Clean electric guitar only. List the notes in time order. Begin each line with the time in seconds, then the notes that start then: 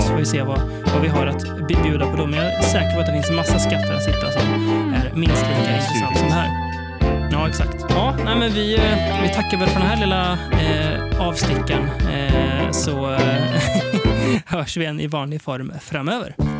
Already playing: F3 C4 D#4 A4
0.84 C4 D#4 A4
1.14 F3 C4 D#4 A4
1.72 E3 G#3 D4 G4
2.01 G#3 D4 G4
2.60 G#3 D4 G4
3.48 E3 G#3 D4 G4
4.37 G#3 D4 G4
4.66 E3 G#3 D4 G4
5.25 A2 G3 C4 E4
5.55 G3 C4 E4
6.12 G3 C4 E4
7.00 D3 A3 C4 F4
7.89 A3 C4 F4
8.18 D3 A3 C4 F4
8.77 E3 G#3 D4 G4
9.06 G#3 D4 G4
9.66 G#3 D4 G4
10.52 E3 G#3 D4 G4
11.42 G#3 D4 G4
11.70 E3 G#3 D4 G4
12.29 A2 G3 C4 E4
12.59 G3 C4 E4
13.16 G3 C4 E4
14.04 A2 G3 C4 E4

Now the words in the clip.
Så får vi se vad, vad vi har att bjuda på då. Men jag är säker på att det finns en massa skatter att hitta som är minst Ja, lika ju intressant som det här. Ja, exakt. Ja, nej, men vi, eh, vi tackar väl för den här lilla eh, avstickaren. Eh, så eh, hörs vi igen i vanlig form framöver.